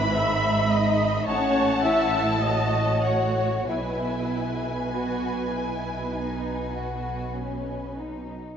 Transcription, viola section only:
Already playing: B4
0.17 E5
0.73 D#5
1.28 C#5
1.85 E5
2.44 D#5
3.06 C#5
3.69 B4

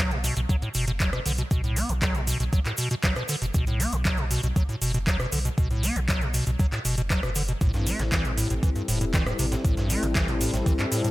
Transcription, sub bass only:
Already playing: B1
0.37 B1
0.75 F#1
1.26 B1
1.51 B1
1.89 B1
2.40 B1
3.42 F#1
3.54 B1
3.93 B1
4.43 B1
4.81 F#1
5.32 B1
5.58 B1
5.96 B1
6.47 B1
6.85 F#1
7.23 F#1
7.61 A1
7.99 A1
8.50 A1
8.88 E1
9.39 A1
9.65 A1
10.03 A1
10.54 A1

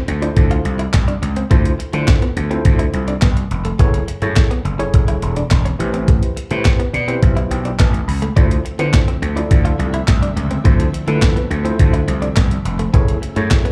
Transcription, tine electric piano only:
0.22 E4 F4 A4 C5
1.50 E4 F4 A4 C5
1.93 E4 F4 A4 C5
2.50 E4 F4 A4 C5
3.79 E4 G#4 A4 C#5
4.22 E4 G#4 A4 C#5
4.79 E4 G#4 A4 C#5
5.79 E4 G4 B4 C5
6.51 E4 G4 B4 C5
6.94 D5
7.08 E4 G4 B4 C5
7.22 E5
7.51 G5
7.79 A5
8.08 B5
8.36 E4 F4 A4 C5
8.79 E4 F4 A4 C5
9.36 E4 F4 A4 D5
10.64 E4 F4 A4 C5
11.07 E4 F4 A4 B4
11.64 E4 F4 A4 C5
12.93 E4 G#4 A4 C#5
13.36 E4 G#4 A4 C#5

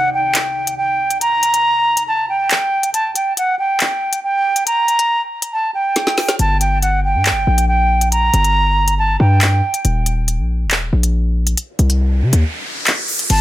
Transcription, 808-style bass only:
6.39 G1
7.15 G2
7.31 G1
7.47 A#1
8.34 G1
9.20 G2
9.85 D#1
10.39 A#1
10.66 D#1
10.93 A#1
11.79 C2
12.22 C3
12.33 D#2
13.30 G1

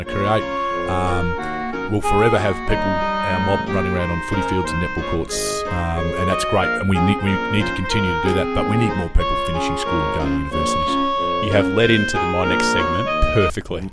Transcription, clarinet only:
0.06 F4
1.09 C#4
1.38 A#3
1.73 C#4
2.02 D#4
2.37 A#3
2.66 G3
3.68 A#3
3.97 D#4
4.34 C#4
4.63 D#4
4.99 F4
5.29 G#4
5.66 D#4
5.95 G#4
6.31 F#4
6.59 A#4
6.96 C4
7.18 D#4
7.25 C#4
7.60 D#4
7.82 D#4
7.88 D#4
8.23 C4
8.87 D#4
9.16 F4

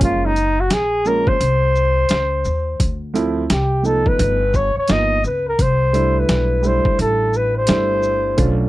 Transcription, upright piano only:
0.00 F3 G#3 A#3 C#4
1.05 F3 G#3 A#3 C#4
3.14 F3 A3 C4 E4
3.83 F3 A3 B3 D#4
4.88 F3 A#3 B3 D#4
5.93 G3 A3 D4 E4
6.62 G3 A3 D4 E4
7.67 G3 A3 D4 E4
8.37 A3 C#4 D4 F4

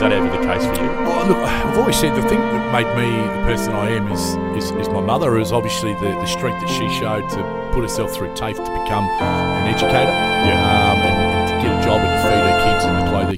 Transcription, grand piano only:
Already playing: A#1 A#3
0.47 D5
1.05 F4
1.64 C2
2.24 A#3
2.86 D5
3.47 E4
4.10 F2
4.75 A3
5.41 C5
6.05 F4
6.69 C3
7.32 A3
7.95 C5
8.58 F4
9.20 F1 F2
9.81 A3 F4 C5
10.42 F1 F2
11.03 A3 F4 C5
11.63 F1 F2
12.23 A3 F4 C5
12.83 F1 F2

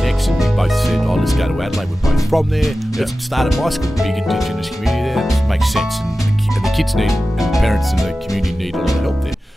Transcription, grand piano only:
Already playing: G#4 B4 D#5 E5
0.26 C#3 E3 B3 E4
0.40 G#4 B4 D#5
0.70 G#4 B4 D#5
1.15 C#3 E3 B3 D#4
2.04 C#3 E3 B3 D#4
3.37 C#3 E3 B3 D#4
3.98 G#4 A4 E5
4.26 E3 G#3 A3 F#4 A4 C#5 F#5
4.86 C#5 E5 G#5
5.15 E3 G#3 A3 F#4 C#5 E5 A5
5.61 B5
5.76 E5 A5 C#6
6.49 B5
6.64 C#5 E5 A5
6.94 E3 G#3 A3 F#4
7.08 G#5
7.38 E3 B3 C#4 E4 F#5
7.53 B4 E5 G#5
7.84 F#5
7.99 G#4 B4 E5
8.73 B3 C#4 D#4 E4

